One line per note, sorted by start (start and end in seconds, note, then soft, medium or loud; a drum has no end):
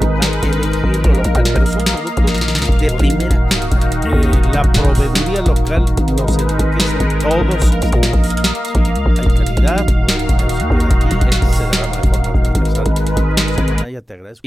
0.00 0.41 G#1 loud
0.00 1.03 G#3 medium
0.00 1.03 D#4 medium
0.00 2.65 A#4 medium
0.00 1.03 B4 medium
0.00 kick loud
0.00 closed hi-hat medium
0.22 snare loud
0.22 closed hi-hat medium
0.33 closed hi-hat medium
0.43 0.82 G#1 loud
0.43 kick medium
0.43 closed hi-hat medium
0.53 closed hi-hat medium
0.63 closed hi-hat medium
0.73 closed hi-hat medium
0.84 1.03 G#1 loud
0.84 kick medium
0.94 closed hi-hat medium
1.04 1.24 A#1 loud
1.04 2.67 A#3 medium
1.04 2.67 D#5 medium
1.04 5.94 F5 medium
1.04 kick loud
1.04 closed hi-hat medium
1.15 closed hi-hat medium
1.24 1.35 A#1 loud
1.24 closed hi-hat medium
1.35 1.55 A#2 loud
1.35 kick medium
1.35 closed hi-hat medium
1.45 snare medium
1.45 closed hi-hat medium
1.56 1.95 A#1 loud
1.56 kick loud
1.56 closed hi-hat medium
1.66 closed hi-hat soft
1.66 open hi-hat medium
1.73 closed hi-hat medium
1.80 closed hi-hat medium
1.86 snare loud
1.86 closed hi-hat medium
1.97 closed hi-hat medium
2.07 closed hi-hat medium
2.17 2.60 A#1 loud
2.17 kick loud
2.17 closed hi-hat medium
2.27 snare medium
2.27 closed hi-hat medium
2.34 snare medium
2.34 closed hi-hat medium
2.41 snare medium
2.48 snare medium
2.55 2.68 C#2 loud
2.55 snare medium
2.55 closed hi-hat medium
2.62 snare medium
2.62 closed hi-hat medium
2.69 2.98 D#1 loud
2.69 5.94 D#3 medium
2.69 5.94 D#4 medium
2.69 5.94 F#4 medium
2.69 kick loud
2.69 closed hi-hat soft
2.79 closed hi-hat medium
2.89 closed hi-hat medium
2.99 3.29 A#1 loud
2.99 kick medium
2.99 closed hi-hat medium
3.10 closed hi-hat medium
3.20 closed hi-hat medium
3.30 3.52 D#1 loud
3.30 kick loud
3.30 closed hi-hat medium
3.51 3.70 C#1 loud
3.51 snare loud
3.51 closed hi-hat medium
3.62 closed hi-hat medium
3.72 4.04 D#1 loud
3.72 kick medium
3.72 closed hi-hat medium
3.81 closed hi-hat medium
3.92 closed hi-hat medium
4.02 4.12 D#2 loud
4.02 closed hi-hat medium
4.13 4.32 D#2 loud
4.13 kick medium
4.23 closed hi-hat medium
4.33 4.53 D#1 loud
4.33 kick loud
4.33 closed hi-hat medium
4.43 closed hi-hat medium
4.53 4.64 D#1 loud
4.53 closed hi-hat medium
4.64 4.84 D#1 loud
4.64 kick loud
4.64 closed hi-hat medium
4.74 snare medium
4.74 closed hi-hat medium
4.84 5.44 D#1 loud
4.84 kick loud
4.84 closed hi-hat medium
4.95 open hi-hat medium
5.15 snare loud
5.15 closed hi-hat medium
5.26 closed hi-hat medium
5.36 closed hi-hat medium
5.46 5.76 D#1 loud
5.46 kick loud
5.46 closed hi-hat medium
5.56 closed hi-hat medium
5.67 closed hi-hat medium
5.77 5.97 D#1 loud
5.77 kick medium
5.87 closed hi-hat medium
5.97 6.27 G#1 loud
5.97 7.60 G#3 medium
5.97 7.60 D#4 medium
5.97 9.23 A#4 medium
5.97 7.60 B4 medium
5.97 kick loud
5.97 closed hi-hat medium
6.08 closed hi-hat medium
6.18 closed hi-hat medium
6.28 6.58 G#1 loud
6.28 kick medium
6.28 closed hi-hat medium
6.39 closed hi-hat medium
6.49 closed hi-hat medium
6.59 6.99 G#1 loud
6.59 kick medium
6.59 closed hi-hat medium
6.80 snare loud
6.80 closed hi-hat medium
6.91 closed hi-hat medium
7.00 7.40 G#1 loud
7.00 kick medium
7.00 closed hi-hat medium
7.10 closed hi-hat medium
7.20 closed hi-hat medium
7.31 closed hi-hat medium
7.41 7.61 G#1 loud
7.41 kick medium
7.51 closed hi-hat medium
7.62 7.82 A#1 loud
7.62 9.25 A#3 medium
7.62 9.25 D#5 medium
7.62 12.51 F5 medium
7.62 kick loud
7.62 closed hi-hat medium
7.72 closed hi-hat medium
7.82 7.92 A#1 loud
7.82 closed hi-hat medium
7.92 8.12 A#2 loud
7.92 kick medium
7.92 closed hi-hat medium
8.03 snare loud
8.03 closed hi-hat medium
8.13 8.53 A#1 loud
8.13 kick loud
8.13 closed hi-hat medium
8.24 closed hi-hat soft
8.24 open hi-hat medium
8.30 closed hi-hat medium
8.37 closed hi-hat medium
8.44 snare loud
8.44 closed hi-hat medium
8.55 closed hi-hat medium
8.65 closed hi-hat medium
8.75 8.97 A#1 loud
8.75 kick loud
8.75 closed hi-hat medium
8.85 closed hi-hat medium
8.95 9.05 C#2 loud
8.95 closed hi-hat medium
9.06 9.26 A#1 loud
9.06 kick medium
9.16 closed hi-hat medium
9.23 9.56 D#1 loud
9.23 12.52 D#3 medium
9.23 13.86 D#4 medium
9.23 12.52 F#4 medium
9.23 kick loud
9.23 closed hi-hat medium
9.30 closed hi-hat soft
9.37 closed hi-hat medium
9.46 closed hi-hat medium
9.57 9.87 A#1 loud
9.57 kick medium
9.57 closed hi-hat medium
9.68 closed hi-hat medium
9.78 closed hi-hat medium
9.88 10.10 D#1 loud
9.88 kick loud
9.88 closed hi-hat medium
10.09 10.28 C#1 loud
10.09 snare loud
10.09 closed hi-hat medium
10.19 closed hi-hat medium
10.29 10.61 D#1 loud
10.29 kick medium
10.29 closed hi-hat medium
10.39 closed hi-hat medium
10.49 closed hi-hat medium
10.60 10.70 D#2 loud
10.60 closed hi-hat medium
10.70 10.90 D#2 loud
10.70 kick medium
10.80 closed hi-hat medium
10.91 11.10 D#1 loud
10.91 kick loud
10.91 closed hi-hat medium
11.01 closed hi-hat medium
11.11 11.21 D#1 loud
11.11 closed hi-hat medium
11.21 11.41 D#1 loud
11.21 kick medium
11.21 closed hi-hat medium
11.32 snare loud
11.32 closed hi-hat medium
11.42 12.01 D#1 loud
11.42 kick loud
11.42 closed hi-hat medium
11.53 open hi-hat medium
11.73 snare loud
11.73 closed hi-hat medium
11.84 closed hi-hat medium
11.93 closed hi-hat medium
12.03 12.33 D#1 loud
12.03 kick loud
12.03 closed hi-hat medium
12.14 closed hi-hat medium
12.24 closed hi-hat medium
12.34 12.54 D#1 loud
12.34 kick medium
12.45 closed hi-hat medium
12.55 12.85 G#1 loud
12.55 13.86 G#3 medium
12.55 13.86 A#4 medium
12.55 13.86 B4 medium
12.55 kick loud
12.55 closed hi-hat medium
12.65 closed hi-hat medium
12.75 closed hi-hat medium
12.86 13.15 G#1 loud
12.86 kick medium
12.86 closed hi-hat medium
12.96 closed hi-hat medium
13.07 closed hi-hat medium
13.17 13.56 G#1 loud
13.17 kick loud
13.17 closed hi-hat medium
13.37 snare loud
13.37 closed hi-hat medium
13.48 closed hi-hat medium
13.58 13.86 G#1 loud
13.58 kick medium
13.58 closed hi-hat medium
13.68 closed hi-hat medium
13.78 closed hi-hat medium